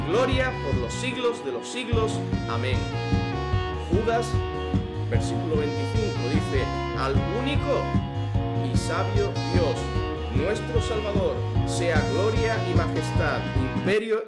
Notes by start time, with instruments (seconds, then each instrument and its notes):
Already playing: clean electric guitar C#4 G#4, transistor combo organ D#4 F#4 A#4
0.00 overdriven electric guitar C#4 D#4 A#4
0.06 trumpet F#4
0.11 picked electric bass B1, clean electric guitar C#4 A#4, open hi-hat
0.31 picked electric bass C#2, overdriven electric guitar F#3 B3 D#4 G#4, clean electric guitar D#4 B4, transistor combo organ F#4 G#4 B4, trumpet B4, kick, closed hi-hat
0.52 picked electric bass C#2, clean electric guitar B3 F#4, open hi-hat
0.60 overdriven electric guitar B3 D#4 G#4
0.71 picked electric bass C#2, transistor combo organ F#4 G#4 B4, kick, snare, closed hi-hat
0.91 picked electric bass B1, overdriven electric guitar F#3 B3 D#4 G#4, clean electric guitar B3 G#4, open hi-hat
1.11 overdriven electric guitar F#3 B3 D#4 G#4, clean electric guitar D#4 A#4, transistor combo organ F#4 G#4 B4
1.32 clean electric guitar B3 G#4
1.51 clean electric guitar B3 G#4, transistor combo organ F#4 G#4 B4
1.61 overdriven electric guitar B3 D#4 G#4
1.72 clean electric guitar D#4 B4
1.92 picked electric bass A#1, overdriven electric guitar A#3 C#4 F4 A#4, transistor combo organ C#4 F4 A#4, clean electric guitar C#4 G#4, kick, crash
2.12 picked electric bass A#1, overdriven electric guitar A#2 F3 A#3 C#4 F4 A#4, clean electric guitar A#3 F#4, open hi-hat
2.32 picked electric bass A#1, clean electric guitar A#3 F4, transistor combo organ C#4 F4 A#4, trumpet A#4, kick, snare
2.42 overdriven electric guitar A#3 C#4 F4 A#4
2.52 picked electric bass G#1, clean electric guitar B3 G#4, open hi-hat
2.70 picked electric bass A#1, overdriven electric guitar A#3 C#4 F4 A#4, transistor combo organ C#4 F4 A#4, clean electric guitar C#4 A#4, trumpet A#4, kick, closed hi-hat
2.92 picked electric bass A#1, transistor combo organ C#4 F4 A#4, clean electric guitar C#4 A#4, trumpet G#4, open hi-hat
3.01 overdriven electric guitar A#3 C#4 F4 A#4
3.12 picked electric bass A#1, transistor combo organ C#4 F4 A#4, kick, snare, closed hi-hat
3.21 overdriven electric guitar A#3 C#4 F4 A#4
3.32 picked electric bass C#2, clean electric guitar B3 G#4, trumpet F#4, open hi-hat
3.53 picked electric bass D#2, overdriven electric guitar F#3 D#4 F#4 A#4, transistor combo organ D#4 F#4 A#4, clean electric guitar D#4 A#4, kick, closed hi-hat
3.72 picked electric bass D#2, overdriven electric guitar D#3 F#3 D#4 F#4 A#4, clean electric guitar B3 G#4, open hi-hat
3.92 picked electric bass D#2, clean electric guitar A#3 F#4, transistor combo organ D#4 F#4 A#4, trumpet D#4, kick, snare, closed hi-hat
4.03 overdriven electric guitar D#4 F#4 A#4
4.13 picked electric bass C#2, clean electric guitar B3 G#4, trumpet F#4, open hi-hat
4.32 picked electric bass D#2, overdriven electric guitar F#3 D#4 F#4 A#4, transistor combo organ D#4 F#4 A#4, clean electric guitar D#4 A#4, kick, closed hi-hat
4.53 picked electric bass D#2, clean electric guitar C#4 A#4, transistor combo organ D#4 F#4 A#4, open hi-hat
4.64 overdriven electric guitar D#4 F#4 A#4
4.73 picked electric bass D#2, clean electric guitar A#3 F#4, transistor combo organ D#4 F#4 A#4, kick, snare, closed hi-hat
4.84 overdriven electric guitar D#4 F#4 A#4
4.94 picked electric bass G#1, open hi-hat
5.13 picked electric bass A#1, overdriven electric guitar A#3 C#4 F4, clean electric guitar C#4 G#4, transistor combo organ C#4 F4 A#4, kick, closed hi-hat
5.18 overdriven electric guitar A#4
5.33 picked electric bass A#1, overdriven electric guitar A#2 F3 A#3 C#4 F4 A#4, clean electric guitar A#3 F#4, open hi-hat
5.53 picked electric bass A#1, clean electric guitar A#3 F4, transistor combo organ C#4 F4 A#4, trumpet A#4, kick, snare, closed hi-hat
5.66 overdriven electric guitar A#3 C#4 F4 A#4
5.73 picked electric bass G#1, clean electric guitar B3 G#4, open hi-hat
5.94 picked electric bass A#1, overdriven electric guitar A#3 C#4 F4 A#4, transistor combo organ C#4 F4 A#4, clean electric guitar C#4 A#4, trumpet A#4, kick, closed hi-hat
6.14 picked electric bass A#1, clean electric guitar C#4 A#4, transistor combo organ C#4 F4 A#4, trumpet G#4, open hi-hat
6.25 overdriven electric guitar A#3 C#4 F4 A#4
6.34 picked electric bass A#1, transistor combo organ C#4 F4 A#4, trumpet F#4, kick, snare, closed hi-hat
6.45 overdriven electric guitar A#3 C#4 F4 A#4
6.54 picked electric bass C#2, overdriven electric guitar C#3 G#3 B3 F4 G#4, clean electric guitar B3 G#4, transistor combo organ C#4 F4 B4, trumpet F4, kick, open hi-hat
6.75 clean electric guitar F4 B4, closed hi-hat
6.94 picked electric bass C#2, overdriven electric guitar C#3 G#3 B3 F4, clean electric guitar C#4 A#4, open hi-hat
6.98 overdriven electric guitar G#4
7.13 picked electric bass C#2, clean electric guitar B3 G#4, transistor combo organ C#4 F4 B4, trumpet C#4, kick, snare, closed hi-hat
7.25 overdriven electric guitar B3 F4 G#4
7.34 picked electric bass C#2, clean electric guitar C#4 A#4, open hi-hat
7.54 picked electric bass C#2, overdriven electric guitar G#3 B3 F4, transistor combo organ C#4 F4 B4, clean electric guitar F4 B4, trumpet F4, kick, closed hi-hat
7.58 overdriven electric guitar G#4
7.74 picked electric bass C#2, transistor combo organ C#4 F4 B4, clean electric guitar D#4 B4, open hi-hat
7.84 overdriven electric guitar B3 F4 G#4
7.94 picked electric bass C#2, clean electric guitar B3 G#4, transistor combo organ C#4 F4 B4, kick, snare, closed hi-hat
8.05 overdriven electric guitar B3 F4 G#4
8.14 picked electric bass G#1, open hi-hat
8.34 picked electric bass A#1, overdriven electric guitar A#3 C#4 F4 A#4, transistor combo organ C#4 F4 A#4, clean electric guitar C#4 G#4, string machine A#4 C#5 F5 C#6, kick, closed hi-hat
8.54 picked electric bass A#1, overdriven electric guitar A#2 F3 A#3 C#4 F4 A#4, clean electric guitar A#3 F#4, open hi-hat
8.74 picked electric bass A#1, clean electric guitar A#3 F4, transistor combo organ C#4 F4 C#5, trumpet A#4, kick, snare, closed hi-hat
8.85 overdriven electric guitar A#3 C#4 F4 A#4
8.94 picked electric bass G#1, clean electric guitar B3 G#4, open hi-hat
9.13 picked electric bass A#1, overdriven electric guitar A#3 C#4 F4 A#4, transistor combo organ C#4 F4 A#4, clean electric guitar C#4 A#4, trumpet A#4, kick, closed hi-hat
9.34 picked electric bass A#1, clean electric guitar C#4 A#4, transistor combo organ C#4 F4 A#4, trumpet G#4, open hi-hat
9.44 overdriven electric guitar A#3 C#4 F4 A#4
9.54 picked electric bass A#1, transistor combo organ C#4 F4 A#4, kick, snare, closed hi-hat
9.65 overdriven electric guitar A#3 C#4 F4 A#4
9.74 picked electric bass C#2, clean electric guitar B3 G#4, trumpet F#4, open hi-hat
9.93 picked electric bass D#2, overdriven electric guitar F#3 D#4 F#4 A#4, transistor combo organ D#4 F#4 A#4, clean electric guitar D#4 A#4, string machine D#5 F#5 D#6, kick, closed hi-hat
10.15 picked electric bass D#2, overdriven electric guitar D#3 F#3 D#4 F#4 A#4, clean electric guitar B3 G#4, open hi-hat
10.35 picked electric bass D#2, clean electric guitar A#3 F#4, transistor combo organ D#4 F#4 A#4, trumpet D#4, kick, snare, closed hi-hat
10.45 overdriven electric guitar D#4 F#4 A#4
10.55 picked electric bass C#2, clean electric guitar B3 G#4, open hi-hat
10.73 picked electric bass D#2, overdriven electric guitar F#3 D#4 F#4 A#4, transistor combo organ D#4 F#4 A#4, clean electric guitar D#4 A#4, trumpet F#4, kick, closed hi-hat
10.95 picked electric bass D#2, clean electric guitar C#4 A#4, transistor combo organ D#4 F#4 A#4, open hi-hat
11.04 overdriven electric guitar D#4 F#4 A#4
11.15 picked electric bass D#2, clean electric guitar A#3 F#4, transistor combo organ D#4 F#4 A#4, kick, snare, closed hi-hat
11.26 overdriven electric guitar D#4 F#4 A#4
11.35 picked electric bass G#1, open hi-hat
11.54 picked electric bass A#1, overdriven electric guitar A#3 C#4 F4, transistor combo organ C#4 F4 A#4, clean electric guitar C#4 G#4, string machine C#5 F5 C#6, kick, closed hi-hat
11.59 overdriven electric guitar A#4
11.76 picked electric bass A#1, overdriven electric guitar A#2 F3 A#3 C#4 F4 A#4, clean electric guitar A#3 F#4, open hi-hat
11.95 picked electric bass A#1, clean electric guitar A#3 F4, transistor combo organ C#4 F4 A#4, trumpet A#4, kick, snare, closed hi-hat
12.05 overdriven electric guitar A#3 C#4 F4 A#4
12.15 picked electric bass G#1, clean electric guitar B3 G#4, open hi-hat
12.35 picked electric bass A#1, overdriven electric guitar A#3 C#4 F4 A#4, transistor combo organ C#4 F4 A#4, clean electric guitar C#4 A#4, trumpet A#4, kick, closed hi-hat
12.55 picked electric bass A#1, transistor combo organ C#4 F4 A#4, clean electric guitar C#4 A#4, trumpet F#4, open hi-hat
12.65 overdriven electric guitar A#3 C#4 F4 A#4
12.75 picked electric bass A#1, transistor combo organ C#4 F4 A#4, trumpet F4, kick, snare, closed hi-hat
12.86 overdriven electric guitar A#3 C#4 F4 A#4
12.95 picked electric bass B1, overdriven electric guitar B2 D#3 F#3 B3 D#4 G#4, transistor combo organ B3 D#4 G#4, clean electric guitar B3 G#4, trumpet D#4, string machine G#4 D#5 F#5 B5, open hi-hat
13.15 clean electric guitar D#4 A#4, kick, snare
13.25 snare
13.35 picked electric bass B1, overdriven electric guitar B2 D#3 F#3 B3 D#4 G#4, clean electric guitar B3 G#4
13.46 snare
13.55 picked electric bass B1, transistor combo organ B3 D#4 G#4, clean electric guitar B3 F#4, kick, snare
13.65 overdriven electric guitar F#3 B3 D#4 G#4
13.75 picked electric bass B1, clean electric guitar B3 G#4, snare
13.85 snare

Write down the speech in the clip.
gloria por los siglos de los siglos. Amén. Judas, versículo 25, dice, al único y sabio Dios, nuestro Salvador, sea gloria y majestad, imperio